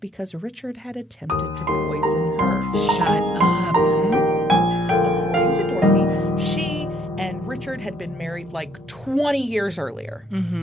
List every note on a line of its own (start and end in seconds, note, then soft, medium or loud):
1.30 1.67 D#2 soft
1.30 1.67 D#6 medium
1.67 2.01 D#3 soft
1.67 2.01 A#3 soft
1.67 2.01 G4 soft
1.67 2.04 C6 medium
2.03 2.36 D#3 soft
2.03 2.36 A#3 soft
2.03 2.36 G4 soft
2.03 2.39 A#5 medium
2.39 2.73 C2 medium
2.39 2.90 C6 medium
2.73 3.04 D#3 soft
2.73 3.04 G#3 soft
2.73 3.05 G#4 soft
2.89 3.00 A#5 medium
3.01 3.08 A#5 medium
3.06 3.38 D#3 soft
3.06 3.38 G#3 soft
3.06 3.39 G#4 soft
3.06 3.41 G#5 medium
3.41 3.75 A#1 medium
3.41 3.76 C6 loud
3.74 4.09 D#3 medium
3.74 4.10 A#3 medium
3.74 4.10 G4 medium
3.74 4.12 A#5 medium
4.12 4.48 D#3 medium
4.12 4.48 A#3 soft
4.12 4.48 G4 medium
4.12 4.50 G5 medium
4.50 4.89 A#1 medium
4.50 4.90 G#5 loud
4.89 5.31 D3 medium
4.89 5.31 A#3 soft
4.89 5.31 F4 medium
4.89 5.34 G5 medium
5.34 5.79 D3 soft
5.34 5.79 A#3 medium
5.34 5.80 F4 medium
5.34 5.82 F5 medium
5.82 9.67 D#1 medium
5.82 9.67 A#1 soft
5.82 9.67 G3 medium
5.82 9.68 A#3 soft
5.82 9.68 D#4 soft
5.82 9.68 G4 medium
5.82 9.67 D#5 medium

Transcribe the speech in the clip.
because Richard had attempted to poison her. Shut up. According to Dorothy, she and Richard had been married like 20 years earlier.